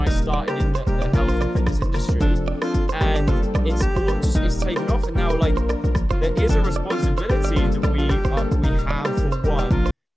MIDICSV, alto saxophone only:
0, 0, Header, 1, 2, 480
1, 0, Start_track
1, 0, Tempo, 535714
1, 58, Time_signature, 4, 2, 24, 8
1, 8878, End_track
2, 0, Start_track
2, 0, Title_t, "Alto saxophone"
2, 0, Program_c, 0, 65
2, 59, Note_on_c, 0, 63, 100
2, 171, Note_off_c, 0, 63, 0
2, 431, Note_on_c, 0, 67, 78
2, 635, Note_off_c, 0, 67, 0
2, 782, Note_on_c, 0, 67, 72
2, 985, Note_off_c, 0, 67, 0
2, 1020, Note_on_c, 0, 65, 97
2, 1369, Note_off_c, 0, 65, 0
2, 1982, Note_on_c, 0, 62, 92
2, 2093, Note_off_c, 0, 62, 0
2, 2357, Note_on_c, 0, 65, 73
2, 2558, Note_off_c, 0, 65, 0
2, 2702, Note_on_c, 0, 67, 82
2, 2904, Note_off_c, 0, 67, 0
2, 2942, Note_on_c, 0, 65, 81
2, 3053, Note_off_c, 0, 65, 0
2, 3314, Note_on_c, 0, 65, 69
2, 3404, Note_off_c, 0, 65, 0
2, 3422, Note_on_c, 0, 67, 92
2, 3770, Note_off_c, 0, 67, 0
2, 3901, Note_on_c, 0, 63, 102
2, 4012, Note_off_c, 0, 63, 0
2, 4275, Note_on_c, 0, 67, 74
2, 4477, Note_off_c, 0, 67, 0
2, 4620, Note_on_c, 0, 67, 79
2, 4824, Note_off_c, 0, 67, 0
2, 5474, Note_on_c, 0, 65, 70
2, 5565, Note_off_c, 0, 65, 0
2, 5710, Note_on_c, 0, 65, 79
2, 5802, Note_off_c, 0, 65, 0
2, 5819, Note_on_c, 0, 62, 99
2, 5931, Note_off_c, 0, 62, 0
2, 6191, Note_on_c, 0, 65, 81
2, 6395, Note_off_c, 0, 65, 0
2, 6541, Note_on_c, 0, 67, 93
2, 6744, Note_off_c, 0, 67, 0
2, 6778, Note_on_c, 0, 65, 85
2, 6891, Note_off_c, 0, 65, 0
2, 7152, Note_on_c, 0, 65, 74
2, 7243, Note_off_c, 0, 65, 0
2, 7260, Note_on_c, 0, 67, 83
2, 7609, Note_off_c, 0, 67, 0
2, 7740, Note_on_c, 0, 63, 99
2, 7852, Note_off_c, 0, 63, 0
2, 8112, Note_on_c, 0, 67, 78
2, 8316, Note_off_c, 0, 67, 0
2, 8462, Note_on_c, 0, 67, 71
2, 8664, Note_off_c, 0, 67, 0
2, 8702, Note_on_c, 0, 65, 97
2, 8878, Note_off_c, 0, 65, 0
2, 8878, End_track
0, 0, End_of_file